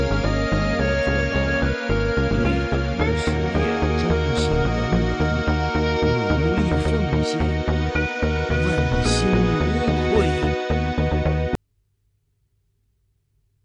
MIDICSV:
0, 0, Header, 1, 4, 480
1, 0, Start_track
1, 0, Tempo, 550459
1, 692, Time_signature, 4, 2, 24, 8
1, 10073, End_track
2, 0, Start_track
2, 0, Title_t, "Tenor saxophone"
2, 0, Program_c, 0, 66
2, 0, Note_on_c, 0, 70, 109
2, 213, Note_on_c, 0, 75, 117
2, 226, Note_off_c, 0, 70, 0
2, 694, Note_on_c, 0, 73, 118
2, 707, Note_off_c, 0, 75, 0
2, 1413, Note_on_c, 0, 71, 99
2, 1426, Note_off_c, 0, 73, 0
2, 1647, Note_off_c, 0, 71, 0
2, 1652, Note_on_c, 0, 70, 101
2, 2098, Note_off_c, 0, 70, 0
2, 2134, Note_on_c, 0, 65, 94
2, 2468, Note_off_c, 0, 65, 0
2, 2614, Note_on_c, 0, 70, 103
2, 3059, Note_off_c, 0, 70, 0
2, 3093, Note_on_c, 0, 68, 94
2, 3539, Note_off_c, 0, 68, 0
2, 3574, Note_on_c, 0, 70, 98
2, 4053, Note_on_c, 0, 75, 92
2, 4066, Note_off_c, 0, 70, 0
2, 4293, Note_off_c, 0, 75, 0
2, 4533, Note_on_c, 0, 70, 127
2, 6178, Note_off_c, 0, 70, 0
2, 6935, Note_on_c, 0, 71, 113
2, 7174, Note_on_c, 0, 70, 103
2, 7187, Note_off_c, 0, 71, 0
2, 7409, Note_off_c, 0, 70, 0
2, 7414, Note_on_c, 0, 71, 115
2, 7894, Note_on_c, 0, 68, 105
2, 7907, Note_off_c, 0, 71, 0
2, 8367, Note_off_c, 0, 68, 0
2, 8372, Note_on_c, 0, 66, 100
2, 9777, Note_off_c, 0, 66, 0
2, 10073, End_track
3, 0, Start_track
3, 0, Title_t, "Analog synth pad"
3, 0, Program_c, 1, 89
3, 0, Note_on_c, 1, 58, 84
3, 0, Note_on_c, 1, 61, 78
3, 0, Note_on_c, 1, 77, 88
3, 2577, Note_off_c, 1, 61, 0
3, 2578, Note_off_c, 1, 77, 0
3, 2611, Note_on_c, 1, 66, 93
3, 2612, Note_on_c, 1, 63, 74
3, 6417, Note_off_c, 1, 58, 0
3, 6417, Note_off_c, 1, 66, 0
3, 6453, Note_on_c, 1, 59, 82
3, 6453, Note_on_c, 1, 66, 89
3, 10073, Note_off_c, 1, 59, 0
3, 10073, Note_off_c, 1, 63, 0
3, 10073, Note_off_c, 1, 66, 0
3, 10073, End_track
4, 0, Start_track
4, 0, Title_t, "Analog synth bass"
4, 0, Program_c, 2, 38
4, 92, Note_on_c, 2, 32, 96
4, 186, Note_off_c, 2, 32, 0
4, 211, Note_on_c, 2, 32, 102
4, 400, Note_off_c, 2, 32, 0
4, 452, Note_on_c, 2, 32, 101
4, 640, Note_off_c, 2, 32, 0
4, 692, Note_on_c, 2, 37, 91
4, 880, Note_off_c, 2, 37, 0
4, 933, Note_on_c, 2, 37, 103
4, 1121, Note_off_c, 2, 37, 0
4, 1173, Note_on_c, 2, 37, 88
4, 1361, Note_off_c, 2, 37, 0
4, 1412, Note_on_c, 2, 37, 88
4, 1506, Note_off_c, 2, 37, 0
4, 1652, Note_on_c, 2, 32, 104
4, 1840, Note_off_c, 2, 32, 0
4, 1892, Note_on_c, 2, 37, 95
4, 1987, Note_off_c, 2, 37, 0
4, 2012, Note_on_c, 2, 32, 87
4, 2106, Note_off_c, 2, 32, 0
4, 2132, Note_on_c, 2, 37, 91
4, 2320, Note_off_c, 2, 37, 0
4, 2372, Note_on_c, 2, 37, 85
4, 2560, Note_off_c, 2, 37, 0
4, 2611, Note_on_c, 2, 39, 100
4, 2800, Note_off_c, 2, 39, 0
4, 2852, Note_on_c, 2, 39, 104
4, 3041, Note_off_c, 2, 39, 0
4, 3093, Note_on_c, 2, 39, 98
4, 3187, Note_off_c, 2, 39, 0
4, 3332, Note_on_c, 2, 39, 96
4, 3521, Note_off_c, 2, 39, 0
4, 3574, Note_on_c, 2, 39, 100
4, 3761, Note_off_c, 2, 39, 0
4, 3814, Note_on_c, 2, 39, 87
4, 3907, Note_off_c, 2, 39, 0
4, 3933, Note_on_c, 2, 27, 94
4, 4027, Note_off_c, 2, 27, 0
4, 4053, Note_on_c, 2, 34, 97
4, 4241, Note_off_c, 2, 34, 0
4, 4293, Note_on_c, 2, 34, 109
4, 4481, Note_off_c, 2, 34, 0
4, 4534, Note_on_c, 2, 39, 86
4, 4721, Note_off_c, 2, 39, 0
4, 4773, Note_on_c, 2, 39, 103
4, 4961, Note_off_c, 2, 39, 0
4, 5013, Note_on_c, 2, 39, 93
4, 5201, Note_off_c, 2, 39, 0
4, 5252, Note_on_c, 2, 39, 86
4, 5346, Note_off_c, 2, 39, 0
4, 5493, Note_on_c, 2, 39, 99
4, 5681, Note_off_c, 2, 39, 0
4, 5733, Note_on_c, 2, 39, 91
4, 5827, Note_off_c, 2, 39, 0
4, 5854, Note_on_c, 2, 39, 92
4, 5947, Note_off_c, 2, 39, 0
4, 5974, Note_on_c, 2, 39, 100
4, 6162, Note_off_c, 2, 39, 0
4, 6213, Note_on_c, 2, 39, 98
4, 6307, Note_off_c, 2, 39, 0
4, 6453, Note_on_c, 2, 39, 99
4, 6641, Note_off_c, 2, 39, 0
4, 6694, Note_on_c, 2, 39, 102
4, 6881, Note_off_c, 2, 39, 0
4, 6933, Note_on_c, 2, 39, 96
4, 7027, Note_off_c, 2, 39, 0
4, 7172, Note_on_c, 2, 39, 98
4, 7361, Note_off_c, 2, 39, 0
4, 7412, Note_on_c, 2, 39, 97
4, 7601, Note_off_c, 2, 39, 0
4, 7652, Note_on_c, 2, 39, 80
4, 7746, Note_off_c, 2, 39, 0
4, 7773, Note_on_c, 2, 27, 96
4, 7867, Note_off_c, 2, 27, 0
4, 7893, Note_on_c, 2, 34, 99
4, 8081, Note_off_c, 2, 34, 0
4, 8135, Note_on_c, 2, 34, 105
4, 8322, Note_off_c, 2, 34, 0
4, 8374, Note_on_c, 2, 39, 89
4, 8562, Note_off_c, 2, 39, 0
4, 8613, Note_on_c, 2, 39, 96
4, 8801, Note_off_c, 2, 39, 0
4, 8853, Note_on_c, 2, 39, 89
4, 9041, Note_off_c, 2, 39, 0
4, 9091, Note_on_c, 2, 39, 89
4, 9186, Note_off_c, 2, 39, 0
4, 9331, Note_on_c, 2, 39, 97
4, 9520, Note_off_c, 2, 39, 0
4, 9572, Note_on_c, 2, 39, 87
4, 9666, Note_off_c, 2, 39, 0
4, 9692, Note_on_c, 2, 39, 95
4, 9786, Note_off_c, 2, 39, 0
4, 9813, Note_on_c, 2, 39, 105
4, 10001, Note_off_c, 2, 39, 0
4, 10073, End_track
0, 0, End_of_file